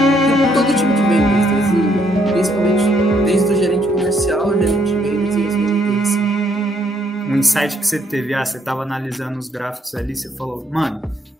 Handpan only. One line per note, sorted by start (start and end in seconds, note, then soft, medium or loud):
0.00 1.63 E3 medium
0.00 0.30 G5 medium
0.14 0.44 C#5 medium
0.44 0.73 G5 medium
0.74 1.03 G5 soft
0.90 1.21 C#5 medium
1.04 1.20 G5 soft
1.21 1.34 G5 soft
1.35 1.51 G5 medium
1.52 1.84 G5 soft
1.66 1.98 G#3 medium
1.98 2.29 C#5 medium
2.16 2.49 G#3 medium
2.16 2.46 D#5 medium
2.31 2.62 C#5 medium
2.49 2.80 B4 medium
2.65 2.99 F#4 medium
2.65 2.96 C#5 soft
2.83 3.15 B4 medium
2.99 3.31 G#4 medium
2.99 3.34 C#5 medium
3.17 3.50 F#4 soft
3.33 3.67 G#4 medium
3.53 3.55 F#4 soft
3.70 4.04 G#4 soft
3.89 4.24 F#4 medium
4.07 4.42 G#4 soft
4.07 4.45 C#5 medium
4.28 4.63 F#4 soft
4.45 9.03 G#3 medium
4.45 4.53 G#4 medium
4.53 9.10 G#4 soft